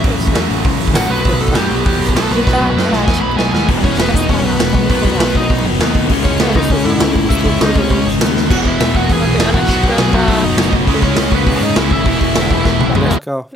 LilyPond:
<<
  \new Staff \with { instrumentName = "Lead electric guitar" } { \time 4/4 \key e \major \tempo 4 = 200 r2. fis''8 b'8~ | b'8 a'8 g'4 g'4 a'8 b'8~ | b'4. r8 gis''8 b''8 gis''8 gis''8 | r8 <cis' cis''>8 <b b'>8 <dis' dis''>8 <cis' cis''>8 <b b'>4. |
<b b'>4 <b b'>8 <dis' dis''>4 r4. | r8 <cis' cis''>8 <b b'>8 <dis' dis''>8 <cis' cis''>8 <e' e''>4. | <e' e''>4 <dis' dis''>8 <cis' cis''>4 r4. | <fis' fis''>8 <e' e''>4 <fis' fis''>8 <gis' gis''>4. <fis' fis''>8~ |
<fis' fis''>8 <gis' gis''>4 <fis' fis''>8 <dis' dis''>4. r8 | r8 <cis' cis''>4 <b b'>4 <dis' dis''>8 <e' e''>8 <e' e''>8~ | <e' e''>2. <gis gis'>4 | }
  \new Staff \with { instrumentName = "Distorted electric guitar" } { \clef bass \time 4/4 \key e \major <fis, cis fis>4 <fis, cis fis>8 <fis, cis fis>8 <fis, cis fis>4 <fis, cis fis>8 <b, fis b>8 | <b, fis b>4 <b, fis b>8 <b, fis b>8 <b, fis b>4 <b, fis b>8 <b, fis b>8 | <b, fis b>4 <b, fis b>8 <b, fis b>8 <b, fis b>4 <b, fis b>8 <b, fis b>8 | <e, b, e>1 |
<b, fis b>1 | <cis gis cis'>1 | <cis gis cis'>1 | <e, b, e>1 |
<b, fis b>1 | <cis gis cis'>1 | <e, b, e>1 | }
  \new Staff \with { instrumentName = "Distorted electric guitar" } { \clef bass \time 4/4 \key e \major <fis, cis fis>4 <fis, cis fis>8 <fis, cis fis>8 <fis, cis fis>4 <fis, cis fis>8 <b, fis b>8 | <b, fis b>4 <b, fis b>8 <b, fis b>8 <b, fis b>4 <b, fis b>8 <b, fis b>8 | <b, fis b>4 <b, fis b>8 <b, fis b>8 <b, fis b>4 <b, fis b>8 <b, fis b>8 | r1 |
r1 | r1 | r1 | <e, b, e>4. <e, b, e>4. <e, b, e>4 |
<b, fis b>4. <b, fis b>4. <b, fis b>4 | <cis gis cis'>4. <cis gis cis'>4. <cis gis cis'>4 | <e, b, e>4. <e, b, e>4. <e, b, e>4 | }
  \new Staff \with { instrumentName = "Distorted electric guitar" } { \clef bass \time 4/4 \key e \major r1 | r1 | r1 | <e, b, e>1 |
<b, fis b>1 | <cis gis cis'>1 | <cis gis cis'>1 | <e, b, e>1 |
<b, fis b>1 | <cis gis cis'>1 | <e, b, e>1 | }
  \new Staff \with { instrumentName = "Picked electric bass" } { \clef bass \time 4/4 \key e \major a,,8 a,,8 e,8 a,,8 cis,8 a,,8 a,,8 b,,8 | b,,8 b,,8 fis,8 b,,8 e,8 b,,8 b,,8 b,,8 | b,,8 b,,8 fis,8 b,,8 e,8 b,,8 b,,8 dis,8 | e,,4 e,,8 e,,8 e,,8 b,,8 e,,8 b,,8 |
b,,4 b,,8 b,,8 b,,8 fis,,8 dis,4 | cis,4 cis,8 cis,8 cis,8 gis,8 cis,8 gis,,8 | cis,4 cis,8 cis,8 cis,8 gis,,8 dis,4 | e,,4 e,,8 e,,8 e,,8 b,,8 e,,8 a,,8 |
b,,4 b,,8 b,,8 b,,8 fis,,8 fis,,4 | cis,4 cis,8 cis,8 cis,8 gis,8 cis,8 gis,,8 | e,,4 e,,8 e,,8 e,,8 b,,8 b,,4 | }
  \new DrumStaff \with { instrumentName = "Drums" } \drummode { \time 4/4 <hho bd>8 hho16 bd16 <hho sn>8 hho8 <hho bd>8 hho16 bd16 <hho sn>8 hho8 | <hho bd>8 hho16 bd16 <hho sn>8 hho8 <hho bd>8 hho16 bd16 <hho sn>8 hho8 | <bd sn>4 sn8 sn8 <bd sn>4 sn8 sn8 | <hho bd>8 bd8 <hho sn>8 bd8 <hho bd>4 <hho sn>8 bd8 |
<hho bd>8 bd8 <hho sn>8 bd8 <hho bd>4 <hho sn>8 bd8 | <hho bd>8 bd8 <hho sn>8 bd8 <hho bd>4 <hho sn>8 bd8 | <hho bd>8 bd8 <hho sn>8 bd8 <hho bd>4 <hho sn>8 sn8 | <cymc bd>8 bd8 <hho sn>8 bd8 <hho bd>4 <hho sn>8 bd8 |
<hho bd>8 bd8 <hho sn>8 bd8 <hho bd>4 <hho sn>8 bd8 | <hho bd>8 bd8 <hho sn>8 bd8 <hho bd>4 <hho sn>8 bd8 | <hho bd>8 bd8 <hho sn>8 bd8 <bd sn>8 tommh8 toml8 tomfh8 | }
>>